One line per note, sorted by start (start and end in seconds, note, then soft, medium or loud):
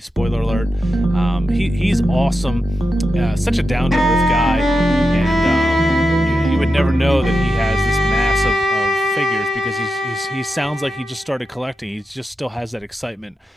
0.16 3.67 G1 medium
0.16 0.27 F3 medium
0.49 0.58 A#3 medium
0.82 0.91 F3 medium
0.93 1.04 A#3 medium
1.04 1.13 F3 medium
1.15 1.26 F3 medium
1.49 1.58 A#3 medium
1.82 1.91 F3 medium
1.93 2.03 A#3 medium
2.04 2.13 F3 medium
2.15 2.25 F3 medium
2.48 2.57 A#3 medium
2.81 2.90 F3 medium
2.92 3.02 A#3 medium
3.03 3.12 F3 medium
3.14 3.24 F3 medium
3.47 3.56 A#3 medium
3.69 5.43 F1 medium
3.80 3.89 F3 medium
3.91 4.02 C4 medium
3.91 4.53 D#4 loud
4.02 4.11 F3 medium
4.13 4.24 F3 medium
4.46 4.55 C4 medium
4.58 5.20 D4 loud
4.79 4.88 F3 medium
4.90 5.01 C4 medium
5.01 5.10 F3 medium
5.12 5.23 F3 medium
5.24 6.74 E4 loud
5.45 7.20 D2 medium
5.45 5.55 C4 medium
5.79 5.88 E3 medium
5.90 6.00 C4 medium
6.01 6.10 E3 medium
6.12 6.22 E3 medium
6.45 6.54 C4 medium
6.56 6.65 F3 medium
6.78 6.87 F3 loud
6.89 6.94 C4 medium
7.00 7.10 E3 medium
7.11 7.16 D4 medium
7.22 8.50 G1 loud
7.22 7.42 F3 medium
7.22 10.92 G4 loud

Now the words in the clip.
Spoiler alert. Um, he he's awesome. Uh, such a down to earth guy, and um, you, you would never know that he has this mass of, of figures because he's he's he sounds like he just started collecting. He just still has that excitement